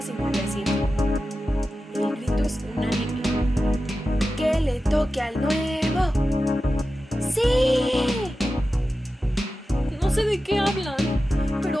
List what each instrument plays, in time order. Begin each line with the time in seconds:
Already playing: string section D#3 G#3 C#4
0.01 closed hi-hat
0.18 analog synth bass B1, tonewheel organ G#3 C#4 D#4
0.34 snare, closed hi-hat
0.51 closed hi-hat
0.66 analog synth bass C#2, tonewheel organ G#3 C#4 D#4, snare, closed hi-hat
0.83 kick
0.98 tonewheel organ G#3 C#4 D#4, kick, closed hi-hat
1.16 closed hi-hat
1.31 closed hi-hat
1.47 tonewheel organ G#3 C#4 D#4, kick
1.63 closed hi-hat
1.95 tonewheel organ G#3 C#4 D#4, closed hi-hat
2.27 analog synth bass G#1, string section D#3 B3, tonewheel organ G#3 B3 D#4, kick, closed hi-hat
2.44 closed hi-hat
2.60 closed hi-hat
2.77 analog synth bass G#1, tonewheel organ G#3 B3 D#4
2.92 snare, closed hi-hat
3.09 closed hi-hat
3.24 analog synth bass F#1, tonewheel organ G#3 B3 D#4, snare, closed hi-hat
3.41 kick
3.56 analog synth bass G#1, tonewheel organ G#3 B3 D#4, kick, closed hi-hat
3.74 closed hi-hat
3.89 snare, closed hi-hat
4.06 analog synth bass G#1, tonewheel organ G#3 B3 D#4, kick
4.21 cross-stick, snare, closed hi-hat
4.38 tonewheel organ G#3 B3 D#4, closed hi-hat
4.53 analog synth bass F#1, kick, closed hi-hat
4.85 analog synth bass C#2, tonewheel organ G#3 C#4 D#4, kick, closed hi-hat
5.18 closed hi-hat
5.35 analog synth bass C#2, tonewheel organ G#3 C#4 D#4
5.50 snare, closed hi-hat
5.67 closed hi-hat
5.82 analog synth bass B1, tonewheel organ G#3 C#4 D#4, snare, closed hi-hat
5.99 kick
6.14 analog synth bass C#2, tonewheel organ G#3 C#4 D#4, kick, closed hi-hat
6.32 closed hi-hat
6.47 closed hi-hat
6.64 analog synth bass C#2, tonewheel organ G#3 C#4 D#4, kick
6.79 closed hi-hat
7.11 analog synth bass A#1, tonewheel organ G#3 C#4 D#4, closed hi-hat
7.43 analog synth bass B1, tonewheel organ B3 C#4 D#4, kick, closed hi-hat
7.76 closed hi-hat
7.93 analog synth bass B1, tonewheel organ B3 C#4 D#4
8.08 snare, closed hi-hat
8.25 closed hi-hat
8.40 analog synth bass A#1, tonewheel organ B3 C#4 D#4, snare, closed hi-hat
8.57 kick
8.73 analog synth bass B1, kick, closed hi-hat
8.90 closed hi-hat
9.05 closed hi-hat
9.22 analog synth bass B1, kick
9.37 snare, closed hi-hat
9.69 analog synth bass B1, tonewheel organ B3 C#4 D#4, kick, closed hi-hat
10.02 analog synth bass C#2, tonewheel organ G#3 C#4 D#4, kick, closed hi-hat
10.34 closed hi-hat
10.51 analog synth bass C#2, tonewheel organ G#3 C#4 D#4
10.66 snare, closed hi-hat
10.83 closed hi-hat
10.98 analog synth bass B1, tonewheel organ G#3 C#4 D#4, snare, closed hi-hat
11.16 kick
11.30 analog synth bass C#2, tonewheel organ G#3 C#4 D#4, kick, closed hi-hat
11.48 closed hi-hat
11.63 closed hi-hat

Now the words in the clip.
cincuenta y siete. El grito es unánime. ¡Que le toque al nuevo! ¡Sí! No sé de qué hablan, pero